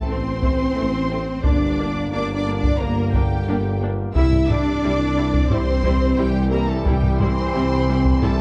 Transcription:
Already playing: trombone section E3 C4
0.08 double bass section A1, tuba A1, viola section A3 C4, french horn section C4, cello section C4, violin section C5 C6
0.42 viola section A3 C4, taiko
0.76 double bass section A1, tuba A1, viola section A3 C4
1.11 viola section A3 C4
1.43 double bass section G1, tuba G1, trombone section D3 A#3, viola section A#3 D4, cello section D4, french horn section D4, violin section D5 D6, taiko
1.78 viola section A#3 D4
2.12 double bass section G1, tuba G1, viola section A#3 D4, cello section D4, french horn section D4, violin section D5 D6
2.34 cello section D4, french horn section D4, violin section D5 D6
2.47 viola section A#3 D4
2.56 cello section D4, french horn section D4, violin section D5 D6
2.63 taiko
2.78 double bass section G1, tuba G1, french horn section A#3, cello section A#3, viola section A#3 D4, violin section A#4 A#5
3.13 french horn section G3, cello section G3, viola section A#3 D4, violin section G4 G5, taiko
3.47 double bass section G1, tuba G1, viola section A#3 D4
3.81 viola section A#3 D4
4.14 double bass section C2, tuba C2, trombone section E3 G3, viola section G3 E4, french horn section E4, cello section E4, violin section E5 E6, taiko
4.32 taiko low-mid
4.49 viola section G3 E4, cello section D4, french horn section D4, violin section D5 D6, taiko low-mid
4.83 double bass section C2, tuba C2, viola section G3 E4
5.17 viola section G3 E4
5.33 taiko
5.50 double bass section C2, tuba C2, viola section G3 E4, cello section C4, french horn section C4, violin section C5 C6, taiko low-mid
5.83 viola section G3 E4, taiko
6.17 double bass section C2, tuba C2, french horn section G3, viola section G3 E4, cello section G3, violin section G4 G5
6.50 viola section G3 E4, french horn section A#3, cello section A#3, violin section A#4 A#5
6.68 french horn section A3, cello section A3, violin section A4 A5
6.85 double bass section C2, tuba C2, french horn section G3, cello section G3, viola section G3 E4, violin section G4 G5, taiko
7.03 taiko low-mid
7.18 viola section G3 E4, french horn section C4, cello section C4, violin section C5 C6, taiko low-mid
7.55 double bass section C2, tuba C2, viola section G3 E4
7.88 viola section G3 E4
8.05 taiko
8.21 double bass section C2, tuba C2, viola section G3 E4, french horn section A3, cello section A3, violin section A4 A5, taiko low-mid

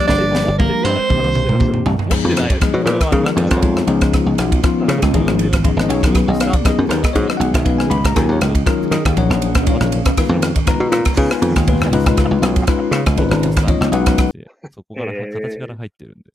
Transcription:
Already playing: tine electric piano F3 G3 A#3 D4 G4
0.07 slap bass G1, hollow-body jazz guitar D4, soprano saxophone D5, kick, snare
0.35 snare
0.48 slap bass G1
0.58 tine electric piano F3 G3 A#3 D4 G4, hollow-body jazz guitar A#3, soprano saxophone A#4, kick, high tom
0.84 slap bass G2, hollow-body jazz guitar C4, soprano saxophone C5, high tom
0.99 muted slap bass stroke
1.09 slap bass C2, tine electric piano D#3 A#3 C4 D4 G4, kick, mid tom
1.24 mid tom
1.35 mid tom
1.49 slap bass A#2, mid tom
1.58 tine electric piano D#3 A#3 C4 D4 G4, kick, mid tom
1.74 floor tom
1.86 slap bass C2, floor tom
1.99 muted slap bass stroke, floor tom
2.10 ambient pad D#3 G#3 B3 F4, tine electric piano F3 G#3 B3 D#4 G#4, muted slap bass stroke, kick, cross-stick, crash
2.25 slap bass F2
2.37 cross-stick, ride
2.50 kick, ride
2.61 tine electric piano F3 G#3 B3 D#4 G#4 D#5, kick, cross-stick, ride
2.74 slap bass B2, tine electric piano C#5
2.85 slap bass A#2, tine electric piano B4, cross-stick, ride
3.00 tine electric piano A#4, muted slap bass stroke, kick, cross-stick, ride
3.11 slap bass C#3, tine electric piano F3 G#3 B3 D#4 G#4 A#4, kick, ride
3.26 cross-stick
3.36 slap bass F2, ride
3.51 slap bass F2, kick, cross-stick, ride
3.62 tine electric piano F3 G#3 B3 D#4 F4, kick, ride
3.77 cross-stick
3.87 slap bass C#2, ambient pad D#3 C#4, tine electric piano F3 B3 C#4 D#4 G#4, ride
4.01 kick, cross-stick, ride
4.13 kick, cross-stick, ride
4.26 slap bass C#2
4.38 slap bass B1, cross-stick, ride
4.52 kick, ride
4.63 tine electric piano F3 B3 C#4 D#4 F4, kick, cross-stick, ride
4.88 slap bass C#3, cross-stick, ride
5.02 slap bass C#2, kick, cross-stick, ride
5.13 slap bass G#1, tine electric piano F3 B3 C#4 D#4 G#4, kick, ride
5.28 slap bass G#1, cross-stick
5.39 ride
5.53 kick, cross-stick, ride
5.64 tine electric piano F3 B3 C#4 D#4 G#4, kick, ride
5.77 slap bass G#1, tine electric piano D#5, cross-stick
5.88 slap bass B1, tine electric piano F#3 B3 C#4 D#4 G#4 C#5, ambient pad G#3 B3 G#4, ride
6.03 tine electric piano A#4, kick, cross-stick, ride
6.15 tine electric piano B4, kick, cross-stick, ride
6.28 slap bass B1, tine electric piano D#5
6.40 tine electric piano F5, cross-stick, ride
6.53 tine electric piano D5, kick, ride
6.65 tine electric piano F#3 B3 C#4 D#4 G#4 D#5, kick, cross-stick, ride
6.78 slap bass F#2, tine electric piano F#4
6.89 slap bass D#2, tine electric piano B4, cross-stick, ride
7.03 tine electric piano D#5, kick, cross-stick, ride
7.13 slap bass G#2, tine electric piano F#3 B3 C#4 D#4 F#4 C#5, kick, ride
7.28 tine electric piano D#5, cross-stick
7.37 slap bass B1, tine electric piano F#5, ride
7.54 slap bass B1, tine electric piano E5, kick, cross-stick, ride
7.64 tine electric piano F#3 B3 C#4 D#4 B4 F5, kick, ride
7.78 tine electric piano G#5, cross-stick
7.90 slap bass C#2, tine electric piano B5, ride
8.05 tine electric piano A#5, kick, cross-stick, ride
8.15 slap bass D#2, tine electric piano F#3 C#4 D#4 F4 A#4 G#5, ambient pad A#3 C#4, kick, cross-stick, ride
8.29 slap bass D#2, tine electric piano C#5
8.41 slap bass C#2, cross-stick, ride
8.55 kick, ride
8.66 tine electric piano F#3 C#4 D#4 F4 A#4, kick, cross-stick, ride
8.91 slap bass D#3, cross-stick, ride
9.05 slap bass D#2, kick, cross-stick, ride
9.17 slap bass A#1, tine electric piano F3 F#3 C#4 D#4 C#5 F#5, kick, ride
9.30 slap bass A#1, cross-stick
9.42 ride
9.55 kick, cross-stick, ride
9.66 tine electric piano F#3 C#4 D#4 F4 C#5 F5, kick, ride
9.80 slap bass A#1, cross-stick
9.92 ride
10.05 kick, cross-stick, ride
10.17 tine electric piano G#3 B3 D#4 F4 B4, ambient pad G#3 B3 F4, muted slap bass stroke, kick, cross-stick, ride
10.29 slap bass F2
10.42 cross-stick, ride
10.55 kick, ride
10.66 tine electric piano G#3 B3 D#4 F4 B4 A#5, kick, cross-stick, ride
10.80 slap bass B2
10.92 slap bass A#2, cross-stick, ride
11.05 muted slap bass stroke, kick, cross-stick, ride
11.17 slap bass C#3, tine electric piano G#3 B3 D#4 F4 B4 G#5, kick, ride
11.31 cross-stick
11.42 slap bass F2, ride
11.56 slap bass D#2, kick, cross-stick, ride
11.67 tine electric piano G#3 B3 D#4 F4 B4, kick, ride
11.82 cross-stick
11.92 slap bass C#2, tine electric piano G#3 C#4 D#4 F4 B4, ambient pad B3 C#4, ride
12.06 kick, cross-stick, ride
12.17 kick, cross-stick, ride
12.31 slap bass C#2
12.42 slap bass B1, cross-stick, ride
12.56 kick, ride
12.67 tine electric piano G#3 C#4 D#4 F4 B4, kick, cross-stick, ride
12.91 slap bass C#3, cross-stick, ride
13.06 slap bass C#2, kick, cross-stick, ride
13.17 slap bass G#1, tine electric piano G#3 C#4 D#4 F4 B4, kick, ride
13.31 slap bass G#1, cross-stick
13.43 ride
13.56 kick, cross-stick, ride
13.67 tine electric piano G#3 C#4 D#4 F4 C#5 D#5, kick, ride
13.81 slap bass C#2, cross-stick
13.92 slap bass B1, tine electric piano G#3 C#4 D#4 F#4 B4 F#5, ride
14.06 kick, cross-stick, ride
14.18 kick, cross-stick, ride

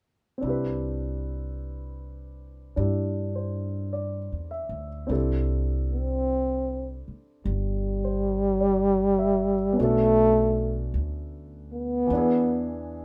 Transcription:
0.38 grand piano C4 D4
0.42 upright bass C2, grand piano E4
0.47 grand piano G4 B4
2.76 upright bass G2, grand piano D4 E4 G4
3.36 grand piano C5
3.93 grand piano D5
4.32 upright bass E2
4.51 grand piano E5
4.69 upright bass D2
5.07 upright bass C2, grand piano C4 D4 E4
5.11 grand piano G4 A4
5.92 trombone C4
7.08 muted upright bass stroke
7.45 upright bass G1, trombone G3
8.05 grand piano C5
8.60 grand piano D5
9.19 grand piano E5
9.73 grand piano B3 C#4
9.79 upright bass B1, trombone A3, grand piano D4 F#4
9.84 grand piano A4
10.94 upright bass D2
11.73 trombone B3
12.07 upright bass E2, grand piano E3 B3
12.13 grand piano D4 E4
12.17 grand piano G#4

